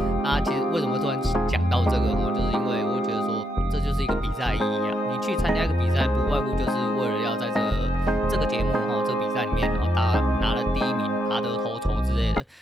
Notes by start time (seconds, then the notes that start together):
Already playing: G#3 C4 D#4 F4 G4 F5 G5 D#6
0.05 F1
0.31 F1
0.46 G#3 C4 D#4 F4 G4
1.24 D#1
1.35 G#3 C4 D#4 F4 G#4
1.50 F2
1.86 C2 G#3 C4 D#4 F4 G4
2.12 F1
2.38 F1
2.53 G#3 C4 D#4 F4 G4
3.57 F1
4.08 D#1 G#3 C4 D#4 F4 A#4
4.19 F1 C5 D#5 G#5
4.45 F1
4.60 G#3 C4 D#4 G#4 C5
5.38 D#1
5.48 G#3 C4 D#4 G#4 D#5
5.64 F2
6.00 C2 G#3 C4 D#4 G#4 C5
6.26 F1
6.52 F1
6.67 G#3 C4 D#4 G#4 C5
7.55 G#3 C4 D#4 G#4 D#5
7.71 F1
8.07 G#3 C4 D#4 G#4 C5
8.23 D#1
8.33 F1 D6
8.59 F1
8.74 G#3 C4 D#4 G#4 C5
9.52 D#1
9.62 G#3 C4 D#4 G#4 D#5
9.78 F2
10.13 C2 G#3 C4 D#4 G#4 C5
10.40 F1
10.66 F1
10.80 G#3 C4 D#4 G#4 C5
11.85 F1
11.95 C2
12.21 G#1
12.36 D#1 G#3 C4 D#4 G#4 F5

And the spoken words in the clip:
啊，其实为什么突然讲到这个吼，就是因为我觉得说。这就是一个比赛意义啊！你去参加一个比赛，不外乎就是为了要在这这个节目哈，这个比赛里面哦，打拿了第一名，拔得头筹之类的。